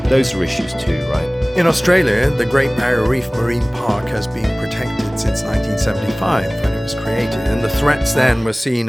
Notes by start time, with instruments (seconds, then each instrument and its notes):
0.04 fingered electric bass B1, grand piano B2 B3 D4 F#4 B4, kick, crash
0.08 lead electric guitar E5
0.32 fingered electric bass B1, closed hi-hat
0.45 grand piano B3 D4 F#4 D5, closed hi-hat
0.59 fingered electric bass B1, snare
0.72 grand piano B3 D4 F#4 A4
0.86 fingered electric bass B1, lead electric guitar D5, kick, closed hi-hat
1.01 closed hi-hat
1.14 fingered electric bass B1, grand piano B3 D4 F#4 C#5, kick, closed hi-hat
1.18 lead electric guitar B4
1.42 fingered electric bass B2, kick, closed hi-hat
1.55 grand piano B3 D4 F#4 C#5, closed hi-hat
1.69 fingered electric bass B1, snare
1.82 grand piano B3 D4 F#4 B4, closed hi-hat
1.96 fingered electric bass B1, lead electric guitar B4, closed hi-hat
2.10 closed hi-hat
2.23 fingered electric bass B1, grand piano B2 B3 D4 F#4 A4, kick, closed hi-hat
2.51 fingered electric bass B1, closed hi-hat
2.64 grand piano B3 D4 F#4 D5, closed hi-hat
2.78 fingered electric bass B1, snare
2.91 grand piano B3 D4 F#4 D5
3.06 fingered electric bass B1, kick, closed hi-hat
3.20 closed hi-hat
3.32 fingered electric bass B1, grand piano B3 D4 F#4 B4, closed hi-hat
3.48 closed hi-hat
3.61 fingered electric bass B2, grand piano B5, kick, closed hi-hat
3.74 grand piano B3 D4 F#4 B4, snare, closed hi-hat
3.88 fingered electric bass B1, grand piano E5, snare
4.02 grand piano B3 D4 F#4 B4, closed hi-hat
4.16 fingered electric bass B1, grand piano F#5, closed hi-hat
4.31 closed hi-hat
4.44 fingered electric bass A1, grand piano A2 A3 C#4 E4 A4, lead electric guitar E5, kick, closed hi-hat
4.71 fingered electric bass A1, closed hi-hat
4.85 grand piano A3 C#4 E4 A4, closed hi-hat
4.99 fingered electric bass A1, snare
5.12 grand piano A3 C#4 E4 A4, closed hi-hat
5.26 fingered electric bass A1, lead electric guitar D5, kick, closed hi-hat
5.40 closed hi-hat
5.54 fingered electric bass A1, grand piano C#3 A3 E4 A4, kick, closed hi-hat
5.81 fingered electric bass A2, lead electric guitar C#5, kick, closed hi-hat
5.95 grand piano A3 C#4 E4 B4, snare, closed hi-hat
6.09 fingered electric bass A1, lead electric guitar C#5, snare
6.23 grand piano A3 C#4 E4 B4
6.36 fingered electric bass A1, open hi-hat
6.50 lead electric guitar D5, closed hi-hat
6.64 fingered electric bass A1, grand piano A2 A3 C#4 E4 A4, lead electric guitar C#5, kick, closed hi-hat
6.78 closed hi-hat
6.91 fingered electric bass A1, closed hi-hat
7.05 grand piano A3 C#4 E4 A4, closed hi-hat
7.18 fingered electric bass A1, snare
7.32 grand piano A3 C#4 E4 F#4, closed hi-hat
7.46 fingered electric bass A1, kick, closed hi-hat
7.60 closed hi-hat
7.73 fingered electric bass A1, grand piano A3 C#4 E4 A4, kick, closed hi-hat
8.01 fingered electric bass A2, kick, closed hi-hat
8.14 grand piano A3 C#4 E4 A4, closed hi-hat
8.29 kick, crash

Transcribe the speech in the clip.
those are issues too, right? In Australia, the Great Barrier Reef Marine Park has been protected since 1975 when it was created, and the threats then were seen